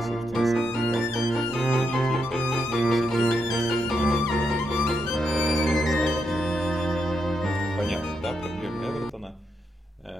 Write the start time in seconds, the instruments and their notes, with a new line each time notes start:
Already playing: cello A#2, violin F5
0.34 cello A#2, viola D4, violin A#4 D6
0.54 viola D4, violin A#4 D#6
0.74 cello A#2, viola D4, violin A#4 F6
0.94 viola D4, violin A#4 A6
1.14 cello A#2, viola D4, violin A#4 G6
1.33 viola D4, violin A#4 F6
1.53 cello C3, viola F4, violin A4 D#6
1.73 viola F4, violin A4
1.92 cello C3, viola F4, violin A4 C6
2.13 viola F4, violin A4
2.23 violin D6
2.32 cello C3, viola F4, violin A4 D#6
2.52 viola F4, violin A4
2.71 cello A#2, viola F4, violin A#4 D6
2.91 viola F4, violin A#4
3.10 cello A#2, viola F4, violin A#4 F6
3.31 viola F4, violin A#4 A6
3.50 cello A#2, viola F4, violin A#4 G6
3.70 viola F4, violin A#4 F6
3.90 cello D2, viola F4, violin A#4 D6
4.10 viola F4, violin A#4
4.29 cello D2, viola F4, violin A#4 A#5
4.49 viola F4, violin A#4
4.59 violin C6
4.68 cello D2, viola F4, violin A#4 D6
4.87 viola F4, violin A#4 F6
5.07 cello D#2, viola D#4, violin C5 G6
5.26 violin D7
5.67 violin C7
5.87 viola D#4, violin C5 A#6
6.06 violin G6
6.26 cello F2, viola D#4, violin C5 A6
7.43 cello G2, viola D4, violin A#4 A#6
7.82 cello D#2, viola D#4, violin C5 G6
8.03 violin A#4 D#6
8.23 cello F2, viola D#4, violin A4 F6
8.42 violin D#6
8.63 cello A#2, viola D4, violin A#4 D6